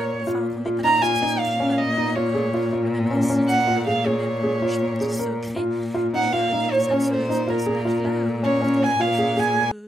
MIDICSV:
0, 0, Header, 1, 4, 480
1, 0, Start_track
1, 0, Key_signature, -5, "minor"
1, 0, Tempo, 379267
1, 344, Time_signature, 7, 2, 24, 8
1, 12295, End_track
2, 0, Start_track
2, 0, Title_t, "Violin"
2, 0, Program_c, 0, 40
2, 0, Note_on_c, 0, 73, 70
2, 242, Note_off_c, 0, 73, 0
2, 1064, Note_on_c, 0, 82, 87
2, 1288, Note_on_c, 0, 80, 84
2, 1307, Note_off_c, 0, 82, 0
2, 1756, Note_on_c, 0, 77, 76
2, 1775, Note_off_c, 0, 80, 0
2, 2153, Note_off_c, 0, 77, 0
2, 2153, Note_on_c, 0, 77, 61
2, 2252, Note_on_c, 0, 75, 78
2, 2270, Note_off_c, 0, 77, 0
2, 2726, Note_on_c, 0, 73, 69
2, 2745, Note_off_c, 0, 75, 0
2, 3452, Note_off_c, 0, 73, 0
2, 4408, Note_on_c, 0, 78, 86
2, 4859, Note_off_c, 0, 78, 0
2, 4896, Note_on_c, 0, 77, 76
2, 5139, Note_on_c, 0, 73, 68
2, 5158, Note_off_c, 0, 77, 0
2, 6578, Note_off_c, 0, 73, 0
2, 7788, Note_on_c, 0, 78, 84
2, 8010, Note_on_c, 0, 77, 82
2, 8029, Note_off_c, 0, 78, 0
2, 8498, Note_on_c, 0, 73, 72
2, 8517, Note_off_c, 0, 77, 0
2, 8978, Note_off_c, 0, 73, 0
2, 9001, Note_on_c, 0, 72, 73
2, 9486, Note_on_c, 0, 70, 65
2, 9505, Note_off_c, 0, 72, 0
2, 10193, Note_off_c, 0, 70, 0
2, 10680, Note_on_c, 0, 73, 76
2, 11173, Note_on_c, 0, 80, 84
2, 11192, Note_off_c, 0, 73, 0
2, 11398, Note_on_c, 0, 77, 77
2, 11417, Note_off_c, 0, 80, 0
2, 11887, Note_on_c, 0, 80, 80
2, 11905, Note_off_c, 0, 77, 0
2, 12295, Note_off_c, 0, 80, 0
2, 12295, End_track
3, 0, Start_track
3, 0, Title_t, "Felt piano"
3, 0, Program_c, 1, 0
3, 342, Note_on_c, 1, 65, 72
3, 602, Note_off_c, 1, 65, 0
3, 830, Note_on_c, 1, 65, 72
3, 958, Note_off_c, 1, 65, 0
3, 1057, Note_on_c, 1, 63, 62
3, 1189, Note_off_c, 1, 63, 0
3, 1295, Note_on_c, 1, 65, 68
3, 1427, Note_off_c, 1, 65, 0
3, 1541, Note_on_c, 1, 63, 57
3, 1801, Note_off_c, 1, 63, 0
3, 2022, Note_on_c, 1, 61, 69
3, 2281, Note_off_c, 1, 61, 0
3, 2495, Note_on_c, 1, 63, 65
3, 2626, Note_off_c, 1, 63, 0
3, 2738, Note_on_c, 1, 65, 65
3, 2868, Note_off_c, 1, 65, 0
3, 2968, Note_on_c, 1, 68, 64
3, 3101, Note_off_c, 1, 68, 0
3, 3214, Note_on_c, 1, 65, 66
3, 3346, Note_off_c, 1, 65, 0
3, 3449, Note_on_c, 1, 65, 60
3, 3712, Note_off_c, 1, 65, 0
3, 3928, Note_on_c, 1, 61, 59
3, 4061, Note_off_c, 1, 61, 0
3, 4170, Note_on_c, 1, 61, 69
3, 4432, Note_off_c, 1, 61, 0
3, 4650, Note_on_c, 1, 65, 61
3, 4782, Note_off_c, 1, 65, 0
3, 4892, Note_on_c, 1, 68, 59
3, 5023, Note_off_c, 1, 68, 0
3, 5131, Note_on_c, 1, 68, 61
3, 5393, Note_off_c, 1, 68, 0
3, 5611, Note_on_c, 1, 68, 67
3, 5742, Note_off_c, 1, 68, 0
3, 5848, Note_on_c, 1, 65, 58
3, 6111, Note_off_c, 1, 65, 0
3, 6339, Note_on_c, 1, 68, 58
3, 6468, Note_off_c, 1, 68, 0
3, 6572, Note_on_c, 1, 70, 62
3, 6834, Note_off_c, 1, 70, 0
3, 7040, Note_on_c, 1, 65, 70
3, 7304, Note_off_c, 1, 65, 0
3, 7522, Note_on_c, 1, 65, 69
3, 7656, Note_off_c, 1, 65, 0
3, 7764, Note_on_c, 1, 63, 60
3, 7898, Note_off_c, 1, 63, 0
3, 8010, Note_on_c, 1, 65, 64
3, 8142, Note_off_c, 1, 65, 0
3, 8256, Note_on_c, 1, 63, 56
3, 8517, Note_off_c, 1, 63, 0
3, 8743, Note_on_c, 1, 61, 66
3, 9001, Note_off_c, 1, 61, 0
3, 9228, Note_on_c, 1, 63, 65
3, 9356, Note_off_c, 1, 63, 0
3, 9460, Note_on_c, 1, 65, 68
3, 9590, Note_off_c, 1, 65, 0
3, 9699, Note_on_c, 1, 68, 61
3, 9829, Note_off_c, 1, 68, 0
3, 9936, Note_on_c, 1, 65, 66
3, 10067, Note_off_c, 1, 65, 0
3, 10181, Note_on_c, 1, 65, 60
3, 10441, Note_off_c, 1, 65, 0
3, 10670, Note_on_c, 1, 61, 61
3, 10798, Note_off_c, 1, 61, 0
3, 10902, Note_on_c, 1, 61, 72
3, 11162, Note_off_c, 1, 61, 0
3, 11387, Note_on_c, 1, 65, 64
3, 11516, Note_off_c, 1, 65, 0
3, 11626, Note_on_c, 1, 68, 61
3, 11755, Note_off_c, 1, 68, 0
3, 11855, Note_on_c, 1, 68, 65
3, 12118, Note_off_c, 1, 68, 0
3, 12295, End_track
4, 0, Start_track
4, 0, Title_t, "Cello"
4, 0, Program_c, 2, 42
4, 0, Note_on_c, 2, 46, 63
4, 349, Note_off_c, 2, 46, 0
4, 349, Note_on_c, 2, 46, 71
4, 7055, Note_off_c, 2, 46, 0
4, 7055, Note_on_c, 2, 46, 67
4, 12295, Note_off_c, 2, 46, 0
4, 12295, End_track
0, 0, End_of_file